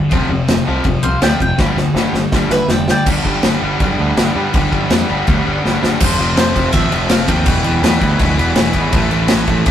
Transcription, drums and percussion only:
0.11 kick loud
0.11 crash medium
0.48 snare loud
0.48 crash medium
0.84 kick loud
0.84 crash medium
1.22 snare loud
1.22 crash medium
1.40 kick medium
1.58 kick loud
1.58 snare medium
1.77 snare medium
1.96 snare medium
2.14 snare medium
2.32 kick loud
2.32 snare medium
2.51 snare medium
2.69 snare loud
2.88 snare loud
3.06 kick loud
3.06 crash loud
3.06 crash medium
3.25 kick medium
3.43 snare loud
3.43 crash medium
3.80 kick loud
3.80 crash medium
4.17 snare loud
4.17 crash medium
4.54 kick loud
4.54 crash medium
4.73 kick medium
4.90 snare loud
4.90 crash medium
5.27 kick loud
5.27 crash medium
5.66 snare medium
5.84 snare loud
6.00 kick loud
6.00 crash loud
6.00 crash medium
6.19 crash medium
6.37 snare loud
6.37 crash medium
6.56 kick medium
6.56 crash medium
6.74 kick loud
6.74 crash medium
6.92 crash medium
7.09 snare loud
7.09 crash medium
7.28 kick medium
7.28 crash medium
7.46 kick loud
7.46 crash loud
7.64 crash medium
7.84 snare loud
7.84 crash loud
8.01 kick medium
8.01 crash medium
8.19 kick loud
8.19 crash medium
8.39 crash medium
8.55 snare loud
8.55 crash medium
8.73 kick medium
8.73 crash medium
8.92 kick loud
8.92 crash medium
9.11 crash medium
9.28 snare loud
9.28 crash medium
9.47 kick medium
9.47 crash medium
9.66 kick loud
9.66 crash medium

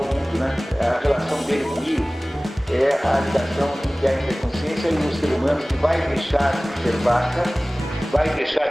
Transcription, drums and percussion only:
0.01 snare soft
0.11 kick loud
0.11 ride medium
0.24 ride soft
0.35 snare soft
0.35 ride medium
0.58 snare loud
0.58 ride medium
0.71 kick medium
0.81 snare soft
0.81 ride medium
1.05 kick loud
1.05 ride medium
1.18 snare soft
1.28 open hi-hat medium
1.41 ride soft
1.51 snare loud
1.51 ride medium
1.75 ride medium
1.88 ride soft
1.98 kick loud
1.98 ride medium
2.22 ride medium
2.45 snare loud
2.45 ride medium
2.57 kick loud
2.67 ride medium
2.81 ride soft
2.91 ride medium
3.04 snare soft
3.14 snare loud
3.14 ride medium
3.20 snare medium
3.20 ride medium
3.27 snare medium
3.27 ride medium
3.32 snare medium
3.32 ride medium
3.37 snare loud
3.37 ride medium
3.50 snare medium
3.60 snare loud
3.60 ride medium
3.74 snare soft
3.83 kick loud
3.83 ride medium
3.97 ride soft
4.07 snare soft
4.07 ride medium
4.30 snare loud
4.30 ride medium
4.43 kick medium
4.54 snare loud
4.54 ride medium
4.67 snare loud
4.67 ride medium
4.77 snare loud
4.77 ride medium
4.91 snare loud
4.91 ride medium
5.01 snare loud
5.01 ride medium
5.14 snare loud
5.14 ride medium
5.23 snare loud
5.23 ride medium
5.47 ride medium
5.61 ride soft
5.70 kick loud
5.70 ride medium
5.93 ride medium
6.16 snare loud
6.16 ride medium
6.30 kick medium
6.40 snare loud
6.40 ride medium
6.53 snare loud
6.53 ride medium
6.64 snare loud
6.64 ride medium
6.76 ride medium
6.86 snare medium
6.86 ride medium
6.92 snare medium
6.92 ride medium
6.99 snare medium
6.99 ride medium
7.04 snare medium
7.04 ride medium
7.09 snare medium
7.09 ride medium
7.32 ride medium
7.45 snare loud
7.45 ride medium
7.56 kick loud
7.56 ride medium
7.69 ride soft
7.79 snare soft
7.79 ride medium
7.79 low conga medium
8.02 snare loud
8.02 ride medium
8.16 kick loud
8.25 snare soft
8.25 ride medium

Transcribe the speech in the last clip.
o mundo, né? A relação dele com o Io é a ligação em que há entre a consciência e o ser humano que vai deixar de ser vaca, vai deixar